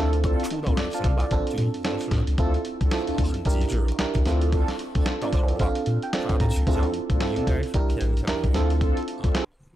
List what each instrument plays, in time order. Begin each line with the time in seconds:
Already playing: analog synth bass D2, analog polysynth C4 D4 F4 A4, fm electric piano C4 E4
0.00 fm electric piano F4 A4
0.13 closed hi-hat
0.24 analog polysynth C4 D4 F4 A4, kick, closed hi-hat
0.40 closed hi-hat
0.50 closed hi-hat
0.66 analog synth bass D2, analog polysynth C4 D4 F4 A4, kick, closed hi-hat
0.77 fm electric piano D5, snare, closed hi-hat
0.93 analog polysynth C4 D4 F4 A4, fm electric piano F5 A5, closed hi-hat
1.04 analog synth bass C2, fm electric piano D5 F5, kick, closed hi-hat
1.20 fm electric piano D5, closed hi-hat
1.31 analog synth bass A#1, fm electric piano C4 D4 F4 A4, kick, closed hi-hat
1.47 closed hi-hat
1.58 analog synth bass A#2, closed hi-hat
1.74 closed hi-hat
1.85 fm electric piano C4 D4 F4 A4, snare, closed hi-hat
2.01 closed hi-hat
2.11 analog synth bass A2, kick, snare, closed hi-hat
2.27 analog synth bass C#2, closed hi-hat
2.38 analog synth bass D2, analog polysynth C4 D4 F4 A4, fm electric piano C4 E4 F4 A4, kick, closed hi-hat
2.54 closed hi-hat
2.65 closed hi-hat
2.81 analog synth bass C2, analog polysynth C4 D4 F4 A4, kick, closed hi-hat
2.91 fm electric piano C4 E4 F4 A4, snare, closed hi-hat
3.07 analog synth bass D2, analog polysynth C4 D4 F4 A4, closed hi-hat
3.18 analog synth bass D2, kick, closed hi-hat
3.34 closed hi-hat
3.45 analog synth bass C2, fm electric piano D4 E4 G4 A#4, kick, closed hi-hat
3.61 closed hi-hat
3.72 analog synth bass A#1, closed hi-hat
3.88 closed hi-hat
3.99 analog synth bass C2, fm electric piano D4 E4 G4 A#4, snare, closed hi-hat
4.15 analog synth bass C2, kick, closed hi-hat
4.25 analog synth bass D2, analog polysynth C4 D4 F4 A4, fm electric piano C4 E4 F4 A4, snare, closed hi-hat
4.42 closed hi-hat
4.52 analog polysynth C4 D4 F4 A4, kick, closed hi-hat
4.68 snare, closed hi-hat
4.79 closed hi-hat
4.95 analog synth bass D2, analog polysynth C4 D4 F4 A4, kick, closed hi-hat
5.06 fm electric piano F4 A4, snare, closed hi-hat
5.22 analog polysynth C4 D4 F4 A4, fm electric piano D5, closed hi-hat
5.33 analog synth bass C2, fm electric piano A4 C5 D5, kick, closed hi-hat
5.48 fm electric piano F4 A4, closed hi-hat
5.59 analog synth bass A#1, fm electric piano C4 D4 F4 A4 F5, kick, closed hi-hat
5.75 closed hi-hat
5.86 analog synth bass A#2, closed hi-hat
6.03 fm electric piano G5, closed hi-hat
6.13 fm electric piano C4 D4 F4 A4 A5, snare, closed hi-hat
6.29 kick, closed hi-hat
6.40 analog synth bass A2, fm electric piano A#5, kick, closed hi-hat
6.56 analog synth bass C#2, closed hi-hat
6.67 analog synth bass D2, analog polysynth C4 D4 F4 A4, fm electric piano C4 E4 F4 G#4, kick, closed hi-hat
6.75 fm electric piano A4
6.83 closed hi-hat
6.94 closed hi-hat
7.10 analog synth bass C2, analog polysynth C4 D4 F4 A4, kick, closed hi-hat
7.21 fm electric piano C4 E4 F4 A4, snare, closed hi-hat
7.36 analog synth bass D2, analog polysynth C4 D4 F4 A4, closed hi-hat
7.47 analog synth bass D2, kick, closed hi-hat
7.63 closed hi-hat
7.74 analog synth bass C2, fm electric piano D4 E4 G4 A#4, kick, closed hi-hat
7.90 closed hi-hat
8.01 analog synth bass A#1, closed hi-hat
8.17 closed hi-hat
8.28 analog synth bass C2, fm electric piano D4 E4 G4 A#4, snare, closed hi-hat
8.44 analog synth bass C2, kick, closed hi-hat
8.54 analog synth bass D2, analog polysynth C4 D4 F4 A4, fm electric piano C4 E4 F4 A4, snare, closed hi-hat
8.70 closed hi-hat
8.81 analog polysynth C4 D4 F4 A4, kick, closed hi-hat
8.97 closed hi-hat
9.08 closed hi-hat
9.24 analog synth bass D2, analog polysynth C4 D4 F4 A4, kick, closed hi-hat
9.35 fm electric piano C4 E4 F4 G#4, snare, closed hi-hat